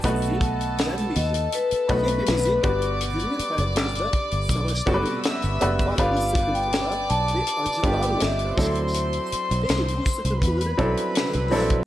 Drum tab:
HH |xxxxxxxxxxxxxxxx|xxxxxxxxxxxxxxxx|xxxxxxxxxxxxxxox|xxxxxxxxxxxxxxox|
SD |----o-------o---|----o-------o---|----o-------o---|----o-------o---|
BD |o-o-------o---o-|------o-o-o----o|o-o-------o---o-|------o-o-o----o|